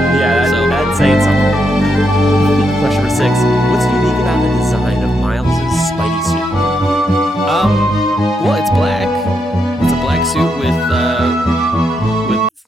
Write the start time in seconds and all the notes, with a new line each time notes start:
Already playing: F1 F2 F4 G#4 C5 G#5
0.71 A#4 D5
0.98 G1 G2 A3 D4 C5 E5 G5 A5
1.53 A3 D4 A4 D5
1.81 G4 A#4
1.95 A4 C5
2.07 A3 D4 A4 D5 A5
2.64 A3 D4 A4
3.19 B1 B2 A3 D#4 F#4 B4 F#5 A5
4.32 D#4 A5
5.44 E1 E2 E4 E5 G#5 B5
5.71 E2 E4 E5 G#5
5.98 E2 E4 E5 G#5 C#6
6.26 E2 E4 E5 G#5 B5
6.41 E6
6.53 F#1 F#2 D4 B4 F#5 D6
6.81 F#2 D4 B4 F#5
7.08 F#2 D4 B4 F#5 D6
7.35 F#2 D4 B4 F#5
7.62 G#1 G#2 D#4 C5 D#5 C6
7.89 G#2 D#4 C5 D#5
8.17 G#2 D#4 C5 D#5 G#5
8.44 G#2 D#4 C5 D#5
8.72 F#1 F#2 B3 B4 D5
8.99 F#2 B3 B4 D5
9.26 F#2 B3 B4 D5
9.53 F#2 B3 B4 D5
9.81 E1 E2 B3 G#4 E5 B5
10.08 E2 B3 G#4 E5
10.36 E2 B3 G#4 E5 C#6
10.62 E2 B3 G#4 E5 B5
10.77 F#6
10.90 E2 B3 G#4 E5 E6
11.18 E2 B3 G#4 E5
11.46 E2 B3 G#4 E5 D6
11.73 E2 B3 G#4 E5 C#6
11.88 B5
12.01 A1 A2 A3 A4 E5 C#6
12.28 A2 A3 A4 E5